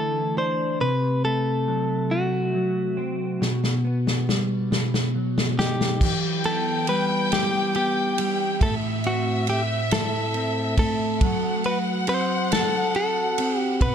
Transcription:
Already playing: clean electric guitar D3 E3 A3 E4 A4
0.37 clean electric guitar D4 C5
0.81 clean electric guitar C3 B4
1.25 clean electric guitar A3 A4
1.68 clean electric guitar F#3
2.11 clean electric guitar A3 F#4
2.55 clean electric guitar F#3
2.97 clean electric guitar C4
3.41 clean electric guitar B2, snare
3.64 snare
3.85 clean electric guitar B3
4.07 snare
4.29 clean electric guitar G3, snare
4.71 clean electric guitar B2, snare
4.94 snare
5.15 clean electric guitar F#3
5.38 snare
5.59 clean electric guitar D#4 G4, snare
5.81 snare
6.00 clean electric guitar E3, violin section G5, kick, crash
6.44 clean electric guitar B3 A4, ride
6.87 clean electric guitar G3 B4, ride
7.32 clean electric guitar G4, snare, ride
7.75 clean electric guitar B3 G4, ride
8.18 clean electric guitar G3, ride
8.61 clean electric guitar A2 A4, violin section E5, kick, ride
9.04 clean electric guitar C4 F#4, ride
9.47 clean electric guitar A3 G4, ride
9.91 clean electric guitar E4 A4, snare, ride
10.34 clean electric guitar C4, ride
10.77 clean electric guitar A3 A4, kick, ride
11.21 clean electric guitar F#3, violin section F#5, kick, ride
11.64 clean electric guitar F#4 B4, ride
12.07 clean electric guitar C4 C5, ride
12.52 clean electric guitar A4, snare, ride
12.95 clean electric guitar F#4 A4, ride
13.38 clean electric guitar C4, ride
13.59 clean electric guitar G4
13.80 clean electric guitar B2 B4, violin section F#5, kick, ride

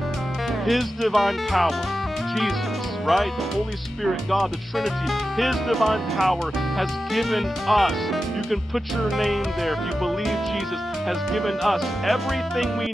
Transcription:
Already playing: upright bass F1, grand piano F3 G#3 C4 D#4 G4
0.01 tenor saxophone D4
0.14 upright bass C2, tenor saxophone C4, kick, hi-hat pedal, ride
0.34 tenor saxophone A#3, ride
0.47 upright bass A#1, grand piano G#3 A#3 C4 D4 G4, kick, ride
0.69 snare
0.81 upright bass D2, kick, hi-hat pedal, ride
1.01 ride
1.15 upright bass D#2, tenor saxophone A#4, kick, ride
1.38 tenor saxophone A4
1.48 upright bass F2, tenor saxophone G4, kick, hi-hat pedal, ride
1.70 tenor saxophone F4, snare, ride
1.83 upright bass G2, tenor saxophone G4, kick, snare, ride
2.04 tenor saxophone D#4, kick
2.16 upright bass A#2, kick, hi-hat pedal, ride
2.22 tenor saxophone F4
2.37 tenor saxophone G4, ride
2.49 upright bass G#2, grand piano G#3 A#3 B3 D#4 F#4, kick, ride
2.55 tenor saxophone F#4
2.62 snare
2.67 tenor saxophone D#4
2.73 snare
2.78 tenor saxophone B3
2.84 upright bass F#2, kick, hi-hat pedal, ride
2.90 tenor saxophone G#3
3.08 tenor saxophone A#3
3.17 upright bass D2, kick, ride
3.24 tenor saxophone B3
3.38 grand piano G3 B3 C#4 D4 E4, snare
3.51 upright bass B1, kick, hi-hat pedal, ride
3.72 ride
3.85 upright bass F#1, kick, ride
4.04 grand piano F#3 G#3 A#3 C#4 F4
4.19 upright bass G#1, kick, hi-hat pedal, ride
4.40 ride
4.52 upright bass A#1, kick, ride
4.75 tenor saxophone C#4
4.86 upright bass C2, kick, hi-hat pedal, ride
4.90 tenor saxophone F4
5.07 tenor saxophone G#4, snare, ride
5.20 upright bass C#2, tenor saxophone G4, kick, ride
5.41 tenor saxophone F4
5.51 upright bass D#2, grand piano D3 G3 A#3 C4 E4, tenor saxophone D#4, kick, hi-hat pedal, ride
5.72 grand piano D#3 G#3 B3 C#4 F4, tenor saxophone B3, muted upright bass stroke, snare, ride
5.86 upright bass F2, kick, ride
6.06 grand piano D#3 G#3 B3 C#4 F4, snare
6.20 upright bass C#2, kick, hi-hat pedal, ride
6.41 ride
6.53 upright bass C2, grand piano D#3 A#3 C4 D4 G4, tenor saxophone G4, kick, ride
6.88 upright bass D#2, kick, hi-hat pedal, ride
7.09 tenor saxophone A4, snare, ride
7.22 upright bass A#2, tenor saxophone A#4, kick, snare, ride
7.43 tenor saxophone D4, kick
7.56 upright bass G2, tenor saxophone G4, kick, snare, hi-hat pedal, ride
7.77 tenor saxophone A#4, muted upright bass stroke, kick
7.87 upright bass F2, grand piano E3 G#3 B3 D4 F#4, kick, ride
7.94 tenor saxophone A4
8.08 grand piano F3 A3 C4 D#4 G4
8.12 tenor saxophone D#4
8.22 upright bass D#2, kick, hi-hat pedal, ride
8.43 ride
8.56 upright bass D2, kick
8.89 upright bass C2, grand piano F3 A3 C4 D#4 F4, kick, hi-hat pedal, ride
9.10 tenor saxophone C4, alto saxophone C5, ride
9.23 upright bass F1, kick, ride
9.44 tenor saxophone E4, alto saxophone E5, kick, ride
9.57 upright bass A1, hi-hat pedal
9.78 grand piano G3 A3 C4 E4, tenor saxophone F4, alto saxophone F5
9.91 upright bass C2, tenor saxophone D4, alto saxophone D5, kick, ride
10.02 upright bass A1
10.14 upright bass F1
10.24 upright bass D2, grand piano G3 A3 C4 E4, tenor saxophone E4, alto saxophone E5, kick, snare, hi-hat pedal, ride
10.46 kick, ride
10.59 upright bass D#2, tenor saxophone F4, alto saxophone F5, kick, ride
10.93 upright bass G2, tenor saxophone D#4, alto saxophone D#5, kick, hi-hat pedal, ride
11.14 tenor saxophone D4, alto saxophone D5, ride
11.27 upright bass D2, grand piano F#3 A#3 C4 F4, kick, ride
11.61 upright bass F#2, kick, hi-hat pedal, ride
11.80 grand piano A3 A#3 D4 F4, tenor saxophone C4, alto saxophone C5, snare, ride
11.94 upright bass G2
12.07 snare
12.14 tenor saxophone E4, alto saxophone E5
12.19 snare
12.29 upright bass F2, kick, hi-hat pedal, ride
12.50 tenor saxophone F4, alto saxophone F5, ride
12.62 upright bass G2, grand piano A3 A#3 D4 F4, tenor saxophone D4, alto saxophone D5, kick, ride

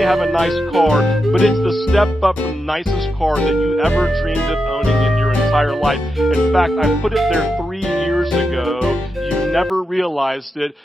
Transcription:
Already playing: upright bass F1, steel-string acoustic guitar D3 F3 A#3 D4 A4, clarinet F4, pan flute D5
0.38 steel-string acoustic guitar D3 F3 A#3 D4 A4, clarinet F4, pan flute C5
0.71 clarinet D4, pan flute A#4
0.86 upright bass A1, steel-string acoustic guitar D#3 G3 C4 G4 A4, clarinet D#4
0.91 pan flute C5
1.20 clarinet C4, pan flute A4
1.38 steel-string acoustic guitar D#3 G3 C4 G4 A4
1.87 upright bass D2, steel-string acoustic guitar D3 A3 C4 F#4 A4
2.36 steel-string acoustic guitar D3 A3 C4 F#4 A4
2.86 upright bass G1, steel-string acoustic guitar D3 F3 A#3 D4 G4
3.35 steel-string acoustic guitar D3 F3 A#3 D4 G4, clarinet D4
3.39 pan flute A#4
3.84 upright bass E1, steel-string acoustic guitar E3 B3 D4 G#4, clarinet G#4
3.88 pan flute D5
4.35 steel-string acoustic guitar E3 B3 D4 G#4, clarinet G#4, pan flute E5
4.83 upright bass A1, steel-string acoustic guitar D#3 G3 C4 G4 A4, clarinet G4, pan flute D#5
5.34 steel-string acoustic guitar D#3 G3 C4 G4 A4, clarinet G4, pan flute D5
5.66 clarinet F4, pan flute D5
5.83 upright bass D2, steel-string acoustic guitar D3 A3 C4 F#4 A4, clarinet F#4, pan flute C5
6.16 clarinet D4, pan flute A#4
6.33 steel-string acoustic guitar D3 A3 C4 F#4 A4, clarinet C4, pan flute A4
6.64 clarinet C4, pan flute A4
6.81 upright bass G1, steel-string acoustic guitar D3 F3 A#3 D4 G4, clarinet D4, pan flute A#4
7.13 clarinet A4, pan flute F5
7.33 steel-string acoustic guitar D3 F3 A#3 D4 G4
7.82 upright bass D2, steel-string acoustic guitar D3 F3 A#3 D4 G4, clarinet F4, pan flute D5
8.31 steel-string acoustic guitar D3 F3 A#3 D4 G4, clarinet F4, pan flute C5
8.63 clarinet D4, pan flute A#4
8.81 upright bass G1, steel-string acoustic guitar D3 F3 A#3 D4 G4, clarinet F4, pan flute D5
9.13 clarinet F4, pan flute C5
9.31 steel-string acoustic guitar D3 F3 A#3 D4 G4

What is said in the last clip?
have a nice car, but it's the step up from the nicest car that you ever dreamed of owning in your entire life. In fact, I put it there three years ago. You never realized it.